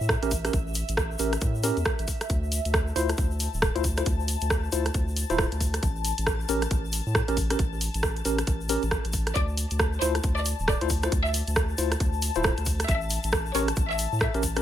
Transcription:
Already playing: E5
0.01 A2, shaker
0.09 kick, cross-stick, shaker
0.23 A1 C#4 G4 A#4, closed hi-hat, shaker
0.31 kick, open hi-hat, shaker
0.45 C#4 G4 A#4, cross-stick, closed hi-hat, shaker
0.53 A1, kick, closed hi-hat, shaker
0.67 shaker
0.74 open hi-hat, shaker
0.88 A1, closed hi-hat, shaker
0.97 kick, cross-stick, shaker
1.11 shaker
1.19 A1 C#4 G4 A#4, open hi-hat, shaker
1.33 cross-stick, closed hi-hat, shaker
1.41 A2, kick, closed hi-hat, shaker
1.55 shaker
1.63 C#4 G4 A#4, open hi-hat, shaker
1.77 E2, closed hi-hat, shaker
1.85 kick, cross-stick, shaker
1.99 A1, closed hi-hat, shaker
2.08 kick, open hi-hat, shaker
2.21 cross-stick, closed hi-hat, shaker
2.29 D2 A5, kick, closed hi-hat, shaker
2.44 shaker
2.52 open hi-hat, shaker
2.65 D2, closed hi-hat, shaker
2.74 kick, cross-stick, shaker
2.87 shaker
2.96 D2 E4 F4 C5, open hi-hat, shaker
3.09 cross-stick, closed hi-hat, shaker
3.17 D2, kick, closed hi-hat, shaker
3.31 shaker
3.40 open hi-hat, shaker
3.53 D1, shaker
3.62 kick, cross-stick, shaker
3.75 D2 E4 F4 C5, closed hi-hat, shaker
3.84 kick, open hi-hat, shaker
3.97 E4 F4 C5, cross-stick, closed hi-hat, shaker
4.06 D2, kick, closed hi-hat, shaker
4.20 shaker
4.28 open hi-hat, shaker
4.41 D2, closed hi-hat, shaker
4.50 kick, cross-stick, shaker
4.64 shaker
4.72 D2 E4 F4 C5, open hi-hat, shaker
4.85 cross-stick, closed hi-hat, shaker
4.94 D2, kick, closed hi-hat, shaker
5.08 shaker
5.16 open hi-hat, shaker
5.30 D1 E4 F4 C5, closed hi-hat, shaker
5.38 kick, cross-stick, shaker
5.52 D2, closed hi-hat, shaker
5.60 kick, open hi-hat, shaker
5.74 cross-stick, closed hi-hat, shaker
5.83 A1, kick, closed hi-hat, shaker
5.96 shaker
6.05 open hi-hat, shaker
6.18 A1, closed hi-hat, shaker
6.27 kick, cross-stick, shaker
6.40 shaker
6.49 A1 C#4 G4 A#4, open hi-hat, shaker
6.62 cross-stick, closed hi-hat, shaker
6.71 A1, kick, closed hi-hat, shaker
6.85 shaker
6.92 open hi-hat, shaker
7.06 A2, shaker
7.15 kick, cross-stick, shaker
7.28 A1 C#4 G4 A#4, closed hi-hat, shaker
7.37 kick, open hi-hat, shaker
7.50 C#4 G4 A#4, cross-stick, closed hi-hat, shaker
7.59 A1, kick, closed hi-hat, shaker
7.73 shaker
7.81 open hi-hat, shaker
7.94 A1, closed hi-hat, shaker
8.03 kick, cross-stick, shaker
8.16 closed hi-hat, shaker
8.25 A1 C#4 G4 A#4, open hi-hat, shaker
8.38 cross-stick, closed hi-hat, shaker
8.47 A1, kick, closed hi-hat, shaker
8.61 shaker
8.69 C#4 G4 A#4, open hi-hat, shaker
8.82 A1, closed hi-hat, shaker
8.91 kick, cross-stick, shaker
9.05 A1, closed hi-hat, shaker
9.13 kick, open hi-hat, shaker
9.27 cross-stick, closed hi-hat, shaker
9.35 D2 D5 A5, kick, closed hi-hat, shaker
9.48 shaker
9.57 open hi-hat, shaker
9.71 D2, closed hi-hat, shaker
9.79 kick, cross-stick, shaker
9.93 shaker
10.02 D2 E4 F4 C5, open hi-hat, shaker
10.15 cross-stick, closed hi-hat, shaker
10.23 D2, kick, closed hi-hat, shaker
10.37 D5, shaker
10.45 open hi-hat, shaker
10.59 D1, shaker
10.68 D5, kick, cross-stick, shaker
10.81 D2 E4 F4 C5, closed hi-hat, shaker
10.89 kick, open hi-hat, shaker
11.03 E4 F4 C5, cross-stick, closed hi-hat, shaker
11.12 D2, kick, closed hi-hat, shaker
11.25 E5, shaker
11.34 open hi-hat, shaker
11.47 D2, closed hi-hat, shaker
11.56 kick, cross-stick, shaker
11.69 shaker
11.78 D2 E4 F4 C5, open hi-hat, shaker
11.92 cross-stick, closed hi-hat, shaker
12.00 D2, kick, closed hi-hat, shaker
12.13 shaker
12.22 open hi-hat, shaker
12.35 D1 E4 F4 C5, closed hi-hat, shaker
12.44 kick, cross-stick, shaker
12.57 D2, closed hi-hat, shaker
12.66 kick, open hi-hat, shaker
12.80 cross-stick, closed hi-hat, shaker
12.88 A1 E5, kick, closed hi-hat, shaker
13.01 shaker
13.10 open hi-hat, shaker
13.23 A1, closed hi-hat, shaker
13.32 kick, cross-stick, shaker
13.46 shaker
13.55 A1 C#4 G4 A#4 C#5, open hi-hat, shaker
13.68 cross-stick, closed hi-hat, shaker
13.76 A1, kick, closed hi-hat, shaker
13.90 E5, shaker
13.98 open hi-hat, shaker
14.12 A2, shaker
14.20 E5, kick, cross-stick, shaker
14.34 A1 C#4 G4 A#4, closed hi-hat, shaker
14.43 kick, open hi-hat, shaker
14.56 C#4 G4 A#4, cross-stick, closed hi-hat, shaker

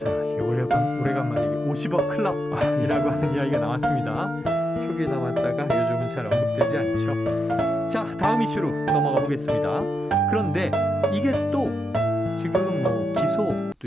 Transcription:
Already playing: D3 A3 F4
0.06 A4 D5
0.41 F4
0.71 D3 F5
1.06 A3
1.36 F4 D5
1.98 A4 C#5
2.31 F4
2.61 D3 D5
2.91 A#3 E5
3.23 A#4
3.53 D5
3.83 A#3 F5
4.15 A#4
4.45 E3 E5
4.76 A#3
5.07 G4
5.36 D5
5.70 A#4 E5
6.01 G4
6.31 A2 D5
6.61 E3 C#5
6.94 A2
7.26 E3 D5
7.50 F5
7.59 C#4 E5
8.23 D3 A5
8.55 A3
8.87 F4 G5
9.17 C#5
9.48 A4 D5
9.80 F4
10.11 G2 G5
10.43 D3
10.73 A#3 E5
11.03 C#5
11.33 D4 D5
11.65 A#3
11.95 A2 E5
12.26 E3
12.55 G3 C#5
12.85 C#5
13.16 C#4 E5
13.50 G3

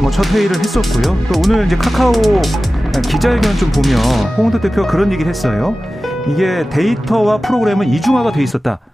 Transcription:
Already playing: E3 B3 G#4
0.04 E1, low woodblock
0.24 snare, clap, closed hi-hat
0.54 closed hi-hat
0.64 closed hi-hat
0.74 E1
0.84 open hi-hat
0.94 closed hi-hat
1.04 E1, kick, closed hi-hat
1.34 kick, closed hi-hat
1.44 E1, closed hi-hat
1.54 low woodblock
1.84 B1, snare, clap, closed hi-hat
2.14 G#1, closed hi-hat
2.24 closed hi-hat
2.44 open hi-hat
2.54 closed hi-hat, low woodblock
2.64 kick, closed hi-hat
2.74 E1
2.94 closed hi-hat
3.04 closed hi-hat
3.14 E1, low woodblock
3.24 B1, low woodblock
3.44 E1, snare, clap, closed hi-hat
3.74 G#1, closed hi-hat
3.84 snare, closed hi-hat
3.97 snare
4.04 open hi-hat
4.10 G#1, snare, closed hi-hat
4.24 D#2 A#2 F#3 D#5, closed hi-hat, crash, sub drop
4.44 closed hi-hat
4.47 closed hi-hat
4.50 closed hi-hat
4.64 closed hi-hat
4.84 D#5, closed hi-hat
5.04 closed hi-hat
5.24 closed hi-hat
5.44 D#5, closed hi-hat
5.64 closed hi-hat
5.84 B2 C#3, closed hi-hat
6.04 B4, closed hi-hat
6.07 closed hi-hat
6.10 closed hi-hat
6.24 closed hi-hat
6.44 closed hi-hat
6.64 closed hi-hat
6.84 closed hi-hat
7.04 closed hi-hat
7.24 closed hi-hat
7.44 A#2 F#3 F#5, closed hi-hat
7.64 closed hi-hat
7.67 closed hi-hat
7.70 closed hi-hat
7.84 closed hi-hat
8.04 G#5, closed hi-hat
8.24 closed hi-hat
8.44 closed hi-hat

